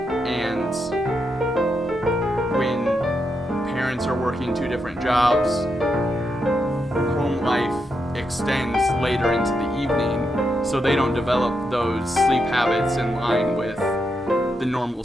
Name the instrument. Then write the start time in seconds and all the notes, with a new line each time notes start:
grand piano
0.07 C2 C3 A4
0.43 C4
0.56 F3 A3 D#4
0.60 D#4
0.92 G4
1.05 C2 A4
1.41 A#4
1.55 F3 A3 D#4 C5
1.89 A4
2.02 A#1 A#4
2.22 G#4
2.38 A#4
2.50 G#3 A#3 D4 C5
2.86 C#5
3.01 F1 D5
3.49 G#3 A#3 D4
3.98 F2 A3
4.47 F3 A3 D#4
4.97 C2 C3
5.31 D#4 A4 C5 D#5
5.44 F3 A3 D#4
5.80 D4 G#4 A#4 D5
5.94 A#1
6.41 G#3 A#3 D4
6.46 C4 C5
6.91 F1 A#4
6.95 A#3 D4 F4
7.41 G#3 A#3 D4 G#4
7.45 G#3 D4 F4
7.91 F1
8.39 G#3 A#3 D4
8.74 G4 G5
8.89 F1
9.24 F4 A#4 D5 F5
9.37 G#3 A#3 D4
9.86 F1 D4 G#4 A#4 D5
10.34 G#3 A#3 D4
10.38 C4 C5
10.84 F1 A#3 D4 F4 A#4
11.32 G#3 A#3 D4
11.81 F2
12.16 G4 G5
12.30 F3 A3 D#4
12.66 F4 A4 C5 F5
12.79 C2
13.28 F3 A3 D#4 A4 C5 D#5
13.78 G2 D4 G4 A#4 D5
14.26 G3 A#3 C4 F4 C5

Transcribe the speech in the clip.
And when parents are working two different jobs home life extends later into the evening so they don't develop those sleep habits in line with the normal